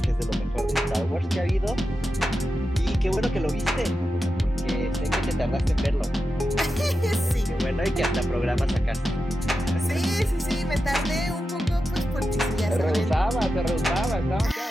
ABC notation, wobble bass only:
X:1
M:4/4
L:1/16
Q:"Swing 16ths" 1/4=165
K:Cphr
V:1 name="Wobble bass" clef=bass
F,,,6- F,,, F,,,3 F,,6 | F,,,6- F,,, F,,,4- F,,, C,,4 | F,,,6- F,,, F,,,3 F,,6 | F,,,6- F,,, F,,,4- F,,, C,,4 |
F,,,6- F,,, F,,,3 F,,6 | F,,,6- F,,, F,,,4- F,,, C,,4 | F,,,6- F,,, F,,,3 F,,6 | F,,,6- F,,, F,,,4- F,,, z4 |
F,,,6- F,,, F,,,3 F,,6 | F,,,6- F,,, F,,,4- F,,, C,,4 |]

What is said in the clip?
que es de lo mejor de Star Wars que ha habido. Y qué bueno que lo viste, porque sé que te tardaste en verlo. sí. Qué bueno y que hasta programa sacaste. sí, sí, sí, me tardé un poco, pues porque sí, ya se saben. rehusaba, se rehusaba. Estábamos cada